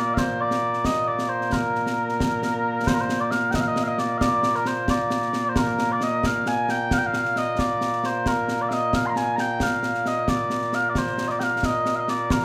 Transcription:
Already playing: A#2 A#3 D5
0.14 C5 F5, concert bass drum, snare
0.41 D5
0.51 snare
0.73 snare
0.85 D#5, concert bass drum, snare
1.08 D5
1.19 snare
1.29 C5
1.41 snare
1.52 A#4, concert bass drum, snare
1.75 snare
1.86 snare
2.09 snare
2.20 concert bass drum, snare
2.43 snare
2.87 C5, concert bass drum, snare
2.94 A#4
2.98 C5, snare
3.09 snare
3.20 D5
3.31 F5, snare
3.51 G5, concert bass drum, snare
3.55 D#5
3.61 F5
3.68 D#5
3.76 snare
3.84 F5
3.88 D#5
3.98 D5, snare
4.18 D5 F5, concert bass drum, snare
4.43 snare
4.54 A#4, snare
4.66 C5, snare
4.88 D5, concert bass drum, snare
5.10 snare
5.22 snare
5.33 snare
5.49 C5
5.56 A#4, concert bass drum, snare
5.67 snare
5.79 snare
5.92 D5
6.01 D#5, snare
6.23 F5, concert bass drum, snare
6.46 G#5, snare
6.69 G5, snare
6.91 F5, concert bass drum, snare
6.98 G5
7.06 F5
7.13 snare
7.25 snare
7.36 D#5, snare
7.59 D5, concert bass drum, snare
7.81 snare
7.93 snare
8.04 C5, snare
8.26 A#4, concert bass drum, snare
8.48 snare
8.61 D5
8.69 F5, snare
8.73 D#5
8.93 F5, concert bass drum, snare
9.06 A#5 C6
9.16 G#5, snare
9.36 G5 A#5, snare
9.60 F5, concert bass drum, snare
9.83 snare
9.94 snare
10.06 D#5, snare
10.28 D5, concert bass drum, snare
10.50 snare
10.61 snare
10.73 F5, snare
10.89 D5
10.95 C5, concert bass drum, snare
11.07 snare
11.18 snare
11.28 D5 D#5, snare
11.39 F5 G5, snare
11.63 D#5, concert bass drum, snare
11.86 snare
11.96 D#5 F5
12.08 D5, snare
12.30 A#4, concert bass drum, snare

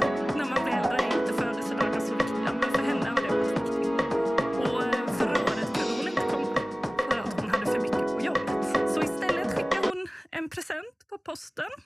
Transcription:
Already playing: F#3 G#3 B3 C#4 E4 F#4 G#4 B4
0.01 F#1 G#3 C#4 E4 F#4 C#5, cross-stick, low conga, shaker
0.17 high conga, shaker
0.29 kick, low conga, shaker
0.44 shaker
0.56 F#1 E5 A#5, cross-stick, high conga, shaker
0.71 D#5 G#5, mid tom, high conga, shaker
0.84 C#5 F#5, kick, shaker
0.99 B4 E5, cross-stick, snare, high conga, shaker
1.11 A3 C#4 E4 G#4 B4, snare, shaker
1.26 high conga, shaker
1.38 kick, low conga, shaker
1.53 shaker
1.65 high conga, shaker
1.80 A1 A3 C#4 E4 G#4 B4, cross-stick, shaker
1.93 kick, shaker
2.07 high conga, shaker
2.20 A1, cross-stick, low conga, shaker
2.35 high conga, shaker
2.47 kick, low conga, shaker
2.62 cross-stick, shaker
2.74 G#1, cross-stick, high conga, shaker
2.89 mid tom, high conga, shaker
3.02 A1, kick, shaker
3.17 cross-stick, high conga, shaker
3.29 A1 A3 C#4 E4 G#4 B4, shaker
3.44 high conga, shaker
3.56 A#1 A#3 C#4 E4 G#4 A#4, kick, low conga, shaker
3.71 shaker
3.83 high conga, shaker
3.99 C#2, cross-stick, shaker
4.11 A#3 C#4 E4 G#4 A#4, kick, shaker
4.25 high conga, shaker
4.38 A#1 A#3 C#4 E4 G#4 A#4, cross-stick, low conga, shaker
4.53 high conga, shaker
4.65 A#1, kick, low conga, shaker
4.81 G#1, shaker
4.93 cross-stick, high conga, shaker
5.07 A#1, mid tom, high conga, shaker
5.20 G3 A3 C4 E4 G4 A4, kick, mid tom, shaker
5.28 B4
5.35 A1, cross-stick, snare, high conga, shaker
5.47 B1, kick, cross-stick, snare, open hi-hat, shaker
5.62 A1, high conga, shaker
5.75 G#3 B3 D#4 F#4 A#4, kick, crash, low conga, shaker
5.90 shaker
6.02 high conga, shaker
6.17 G#1 G#3 B3 D#4 F#4 A#4, cross-stick, shaker
6.29 kick, shaker
6.44 high conga, shaker
6.56 G#1, cross-stick, low conga, shaker
6.71 high conga, shaker
6.83 kick, low conga, shaker
6.99 cross-stick, shaker
7.11 F#1, cross-stick, high conga, shaker
7.26 mid tom, high conga, shaker
7.38 G#1, kick, shaker
7.53 cross-stick, high conga, shaker
7.65 G#1 G#3 B3 D#4 F#4 B4, shaker
7.80 high conga, shaker
7.93 F#1 G#3 C#4 E4 F#4 B4, kick, low conga, shaker
8.08 shaker
8.20 high conga, shaker
8.35 G#1, cross-stick, shaker
8.47 G#3 C#4 E4 F#4 G#4, kick, shaker
8.62 high conga, shaker
8.74 F#1 G#3 C#4 E4 F#4 B4, cross-stick, low conga, shaker
8.89 high conga, shaker
9.02 kick, low conga, shaker
9.17 shaker
9.29 F#1 A#4 D#5, cross-stick, high conga, shaker
9.44 mid tom, high conga, shaker
9.56 G#4 C#5, kick, shaker
9.71 F#4, cross-stick, snare, high conga, shaker
9.83 A3 C#4 E4 G#4 B4, snare, shaker

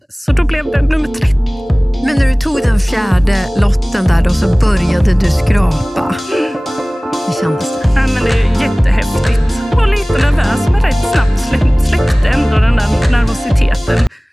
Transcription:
0.28 A#3 C4 F4 A4, kick
0.52 open hi-hat
0.64 A#3 C4 F4 A4
0.75 kick
0.99 A#3 C4 F4 A4, open hi-hat
1.23 kick
1.35 A#3 C4 F4 A4
1.46 open hi-hat
1.69 A#3 C4 F4 A4, kick
1.93 A#3 C4 F4 A#4, open hi-hat
2.17 A#3 C4 F4 A4, kick
2.41 open hi-hat
2.54 A#3 C4 F4 A4
2.64 kick
2.88 A#3 C4 F4 A4, open hi-hat
3.12 kick
3.24 A#3 C4 F4 A4
3.35 open hi-hat
3.58 A#3 C4 F4 A4, kick
3.82 A#3 C4 F4 A#4, open hi-hat
4.05 D2 C4 D4 F4 A4 E6, kick
4.29 open hi-hat
4.42 A1 C4 D4 F4 A4
4.53 kick
4.65 C2 D4 F4 C5
4.76 D2 C4 D4 F4 A4, open hi-hat
4.89 D4 F4 C5
5.00 A1, kick
5.13 C4 D4 F4 A4
5.23 D2 D4 F4 C5, open hi-hat
5.37 A1
5.47 C4 D4 F4 A4, kick
5.60 A1 D4 F4 C5
5.71 C4 D4 F4 C5, open hi-hat
5.95 C4 D4 F4 A4
6.19 open hi-hat
6.31 C4 D4 F4 A4
6.55 D4 F4 C5
6.66 C4 D4 F4 A4, open hi-hat
6.78 D4 F4 C5
7.02 C4 D4 F4 A4
7.13 D4 F4 C5, open hi-hat
7.36 C4 D4 F4 A4 F5
7.49 D4 F4 C5
7.60 C4 D4 F4 C5, open hi-hat
7.84 G2 A#3 C4 F4 A4 A#4 C5 F5, kick, crash
8.07 open hi-hat
8.20 G1 A#3 C4 F4 A4
8.31 muted clean electric guitar stroke, kick, clap
8.44 F2 F4 A4 A#4 C5
8.55 G2 A#3 C4 F4 A4, open hi-hat
8.78 G1 F4 A4 A#4 C5, kick
8.91 A#3 C4 F4 A5
9.02 G2, open hi-hat
9.14 G1 F4 A4 A#4 C5
9.25 A#3 C4 F4 A4, kick, clap
9.38 D2, muted clean electric guitar stroke
9.49 A#3 C4 F4 A#4, open hi-hat
9.72 A#3 C4 F4 A4 A#4 C5, kick
9.96 open hi-hat
10.09 G1 A#3 C4 F4 A4
10.20 muted clean electric guitar stroke, kick, clap
10.32 F2 F4 A4 A#4 C5
10.43 G2 A#3 C4 F4 A4, open hi-hat
10.67 F2 F4 A4 A#4 C5, kick
10.80 A#3 C4 F4 A5, muted fingered electric bass stroke
10.91 G1, open hi-hat
11.03 F4 A4 A#4 C5
11.14 A#3 C4 A4, kick, clap
11.27 G2, muted clean electric guitar stroke
11.38 A#3 C4 F4 A#4, muted fingered electric bass stroke, open hi-hat
11.52 D2
11.61 C4 D4 F4 A4 C5, kick
11.86 open hi-hat
11.98 A1 C4 D4 F4 A4
12.09 muted clean electric guitar stroke, kick, clap
12.22 C2 D4 F4 C5
12.32 D2 C4 D4 F4 A4, open hi-hat
12.56 A1 D4 F4 C5, kick
12.69 C4 D4 F4 A4
12.80 D2, open hi-hat
12.92 A1 D4 F4 C5
13.03 C4 D4 F4, kick, clap
13.16 A1, muted clean electric guitar stroke
13.27 C4 D4 F4 C5, open hi-hat
13.50 C4 D4 F4 A4 C5, kick
13.75 open hi-hat
13.87 A1 C4 D4 F4 A4
13.97 muted clean electric guitar stroke, kick, clap

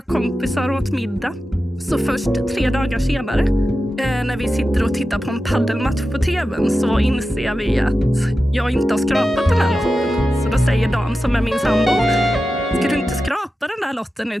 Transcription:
0.08 D#2 F#3 B3 F4 G#4
0.44 F#2
0.80 G2
1.16 F#2
1.52 F2
1.88 C#2 G#3 C#4 F#4 A#4
2.11 muted upright bass stroke
2.24 A#1 B3 F4 A#4 C#5
2.47 muted upright bass stroke
2.60 G#1
2.96 F1
3.19 muted upright bass stroke
3.32 F#1 G#3 C#4 F#4 A#4
3.69 G#1
3.91 muted upright bass stroke
4.04 A#1
4.40 C#2 A3 D4 G4 C5
4.65 G#3 C#4 F#4 B4
4.76 E2
5.13 F#2
5.49 G#2 A#3 D#4 G#4 C#5
5.85 C#2
6.21 D#2
6.57 E2 G#3 C#4 F#4 B4
6.93 C#2
7.17 muted upright bass stroke
7.30 F#1
7.66 G#1 G#3 C#4 F#4 B4
8.01 B1
8.37 C#2
8.73 D#2 G#3 C#4 F#4 A#4
9.09 G#2
9.15 D#5
9.33 C#5, muted upright bass stroke
9.45 F2
9.50 A#4
9.72 G#4
9.82 D#2 B3 F4 A#4 C#5
10.18 C#2
10.54 B1
10.90 A#1
11.26 G#1
11.49 C#5, muted upright bass stroke
11.63 A1 A3 D4 G4 B4 D#5
11.86 G#3 C#4 F#4 A#4 F#5
11.98 A#1 F5
12.32 D#2 C5 C#5
12.58 muted upright bass stroke
12.71 F2 F#3 B3 F4 G#4
12.94 muted upright bass stroke
13.07 C#2

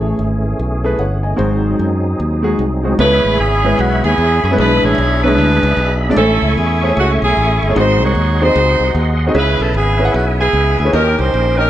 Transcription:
Already playing: A1 A2 E3 A3 C#4 E4 G#4 C#5
0.19 G#1
0.59 B1
0.84 A3 E4 G#4 B4
0.99 G1 C#5 F#5
1.23 D#5 G#5
1.36 G#1 G#2 F#3 G#3 C4 D#4 F#4 C5
1.79 F#2
2.20 D#2
2.43 G#3 D#4 F#4 G#4
2.59 C2
2.83 G#3 D#4 F#4 C5
2.98 C#2 C#3 G#3 B3 C#4 E4 G#4 A4 B4 C#5 E5 B5
3.05 B4
3.25 A1
3.39 G#1 B3 E4 G#4
3.64 G#3 B3 C#4 E4 B4
3.79 B1 B3 F#4
4.04 D#2 B3 E4 G#4
4.18 E2
4.44 F#2 G#4
4.51 G#3 B3 C#4 E4 B4
4.58 B1 B2 G#3 B3 D4 E4 G#4 B4
4.83 A1 E4 G#4 C#5
4.98 B1
5.22 F#3 B3 D4 E4 G#4 B4 C#5
5.27 G#3
5.38 D2
5.63 C#2
5.77 B1
6.09 G#3 B3 D4 E4 D5
6.16 A1 A2 A3 C#4 E4 A4 C5 G#5 C#6
6.22 C#5
6.42 C#2
6.57 E2 G#4
6.83 A3 C#4 E4 G#4 C5
6.89 C#5
6.97 C#2 C#4 F#4
7.22 B1 C#4 E4 G#4
7.37 A1
7.62 G1 G#4
7.68 A3 C#4 E4 G#4 C#5
7.75 G#1 G#2 B3 D#4 F#4 G#4 D#5 F#5 C6
7.79 C4 C5
8.01 C2 F#4 C#5
8.15 D#2
8.41 C4 D#4 F#4 G#4 C5 D5
8.47 D#5
8.55 C#2
8.80 C2
8.95 D#2
9.27 C4 D#4 F#4 G#4 D#5
9.34 C#2 C#3 C#4 E4 G#4 B4 E5 G#5
9.60 B1 A4
9.74 G#1 B3 E4 G#4
9.99 C#4 E4 G#4 B4 E5
10.05 F#5
10.14 B1 B3 F#4
10.40 B3 E4 G#4
10.53 C#2
10.79 D2 G#4
10.85 C#4 E4 G#4 B4 C#5
10.92 D#2 D#3 C#4 D#4 F#4 G4 A#4 D#5 G5
10.97 G4
11.18 C2 G4 C5
11.34 A#1
11.57 C#4 D#4 G4 A#4 D#5

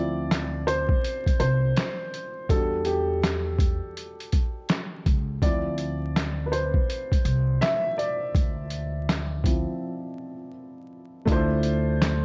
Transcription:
Already playing: D2 F3 C4 E4 D5
0.31 snare, clap, closed hi-hat
0.67 C5, closed hi-hat
0.89 kick
1.04 closed hi-hat
1.26 muted upright bass stroke, kick, closed hi-hat
1.40 C2 C5, closed hi-hat
1.77 snare, clap, closed hi-hat
2.14 closed hi-hat
2.49 E2 G3 D4 F#4 A4, kick, closed hi-hat
2.85 G4, closed hi-hat
3.24 snare, clap, closed hi-hat
3.59 kick, closed hi-hat
3.97 closed hi-hat
4.20 closed hi-hat
4.32 kick, closed hi-hat
4.69 snare, clap, closed hi-hat
5.06 C#2, kick, closed hi-hat
5.42 D2 F3 C4 E4 D5, kick, closed hi-hat
5.78 closed hi-hat
6.16 snare, clap, closed hi-hat
6.46 B4
6.52 C5, closed hi-hat
6.74 kick
6.90 closed hi-hat
7.12 muted upright bass stroke, kick, closed hi-hat
7.25 C2, closed hi-hat
7.61 E5, snare, clap, closed hi-hat
7.98 D5, closed hi-hat
8.35 D2, kick, closed hi-hat
8.70 closed hi-hat
9.09 snare, clap, closed hi-hat
9.44 F3 C4 E4, kick, closed hi-hat
11.25 D2 A3 D4 E4, kick, closed hi-hat
11.30 F4 C5
11.63 closed hi-hat
12.02 snare, clap, closed hi-hat

